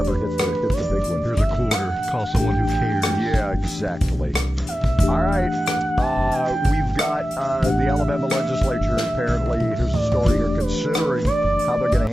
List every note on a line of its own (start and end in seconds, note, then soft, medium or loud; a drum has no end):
0.00 0.16 E1 medium
0.00 2.30 E3 medium
0.00 2.31 A3 medium
0.00 2.32 D4 soft
0.00 2.36 G4 medium
0.04 0.75 B4 medium
0.04 closed hi-hat soft
0.38 cross-stick loud
0.38 closed hi-hat medium
0.70 1.40 D5 loud
0.70 muted fingered electric bass stroke soft
0.70 kick medium
0.70 closed hi-hat medium
0.89 1.02 F#1 medium
1.04 closed hi-hat medium
1.23 muted fingered electric bass stroke soft
1.37 1.66 G1 medium
1.37 1.74 E5 medium
1.37 kick medium
1.37 closed hi-hat medium
1.71 2.25 F#5 medium
1.71 cross-stick loud
1.71 closed hi-hat medium
2.03 closed hi-hat medium
2.24 4.20 G5 medium
2.34 2.80 A1 medium
2.34 4.94 E3 medium
2.34 4.95 A3 medium
2.34 kick medium
2.34 closed hi-hat medium
2.38 4.96 D4 medium
2.38 4.97 G4 medium
2.68 closed hi-hat soft
3.02 cross-stick loud
3.02 closed hi-hat medium
3.34 muted fingered electric bass stroke soft
3.34 kick medium
3.34 closed hi-hat medium
3.53 3.66 G1 medium
3.68 closed hi-hat medium
3.86 muted fingered electric bass stroke soft
4.01 4.30 B1 medium
4.01 kick medium
4.01 closed hi-hat medium
4.33 4.62 C2 medium
4.33 cross-stick loud
4.33 closed hi-hat medium
4.67 5.36 E5 medium
4.67 closed hi-hat medium
4.84 4.97 B1 medium
4.84 kick medium
4.97 5.44 E1 medium
4.97 7.58 E3 medium
4.97 7.59 A3 medium
4.97 7.60 D4 medium
4.97 kick loud
4.97 closed hi-hat medium
5.03 7.61 G4 medium
5.32 6.02 F#5 medium
5.32 closed hi-hat soft
5.66 cross-stick loud
5.66 closed hi-hat medium
5.98 6.35 A5 loud
5.98 muted fingered electric bass stroke soft
5.98 kick medium
5.98 open hi-hat soft
6.17 6.29 F#1 medium
6.32 6.98 G5 loud
6.32 closed hi-hat medium
6.50 muted fingered electric bass stroke soft
6.64 6.94 G1 medium
6.64 kick medium
6.64 closed hi-hat medium
6.99 7.67 E5 medium
6.99 cross-stick loud
6.99 closed hi-hat medium
7.31 closed hi-hat medium
7.60 8.08 A1 medium
7.60 10.21 E3 medium
7.60 10.22 A3 medium
7.60 10.23 D4 medium
7.60 kick medium
7.60 closed hi-hat medium
7.65 10.24 G4 medium
7.65 8.00 F#5 loud
7.96 9.94 E5 medium
7.96 closed hi-hat soft
8.30 cross-stick medium
8.30 closed hi-hat medium
8.62 muted fingered electric bass stroke soft
8.62 kick medium
8.62 closed hi-hat medium
8.81 8.93 G1 medium
8.97 snare medium
9.14 muted fingered electric bass stroke soft
9.28 9.57 B1 medium
9.28 high tom medium
9.46 high tom medium
9.60 muted fingered electric bass stroke soft
9.60 mid tom medium
9.80 9.92 C2 medium
9.94 10.23 A2 medium
9.94 10.62 D5 medium
9.94 floor tom medium
10.12 floor tom medium
10.24 10.71 E1 medium
10.24 12.07 E3 medium
10.24 12.07 A3 medium
10.24 12.07 D4 medium
10.24 kick loud
10.24 closed hi-hat medium
10.30 12.07 G4 medium
10.60 11.26 B4 medium
10.60 closed hi-hat soft
10.94 cross-stick loud
10.94 closed hi-hat medium
11.25 11.94 D5 medium
11.25 muted fingered electric bass stroke soft
11.25 kick medium
11.25 closed hi-hat medium
11.44 11.57 F#1 medium
11.59 closed hi-hat medium
11.77 muted fingered electric bass stroke soft
11.92 12.07 G1 medium
11.92 12.07 E5 medium
11.92 kick medium
11.92 closed hi-hat medium